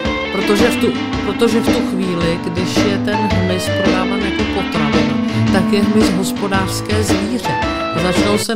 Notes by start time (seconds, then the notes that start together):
0.04 D2 D3 A3 C5, kick, snare, ride
0.25 A4
0.39 D2 D3 A3, snare, ride
0.43 E4
0.57 G2 D3 B3 D4, kick, snare, ride
0.78 C4
0.94 G2 D3 A3, snare, ride
1.11 B2 D3 A3, kick, snare, ride
1.48 B2 D3 A3, snare, ride
1.66 D3 B3, kick, snare, ride
2.02 C3 D3 A3, snare, ride
2.20 B2 D3 A3, kick, snare, ride
2.56 B2 D3 A3, snare, ride
2.75 A2 D3 B3, kick, snare, ride
3.10 A2 D3 A3 A5, snare, ride
3.30 G2 D3 A3 E5, kick, snare, ride
3.49 D#5
3.64 G2 D3 A3 D5, snare, ride
3.84 D2 D3 B3 C5, kick, snare, ride
4.04 A4
4.18 D2 D3 A3 E4, snare, ride
4.37 D2 D3 A3 D4, kick, snare, ride
4.58 C4
4.74 D2 D3 A3, snare, ride
4.92 G2 D3 A3 B3, kick, snare, ride
5.27 G2 D3 A3, snare, ride
5.47 B2 D3 A3, kick, snare, ride
5.82 B2 D3 A3, snare, ride
6.00 C3 D3 B3, kick, snare, ride
6.35 C3 D3 A3, snare, ride
6.54 A1 A2 E3, kick, snare, ride
6.89 F#2 A2 E3, snare, ride
7.07 E2 A2 F#3, kick, snare, ride
7.42 E2 A2 E3 A5, snare, ride
7.61 D2 A2 E3 E5, kick, snare, ride
7.81 E5
7.96 D2 A2 E3 C5, snare, ride
8.15 A1 A2 F#3 C5, kick, snare, ride
8.34 A4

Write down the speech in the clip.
Protože v, tu, protože v tu chvíli, když je ten hmyz prodáván jako potravina, mm-hmm. tak je hmyz hospodářské zvíře. A začnou se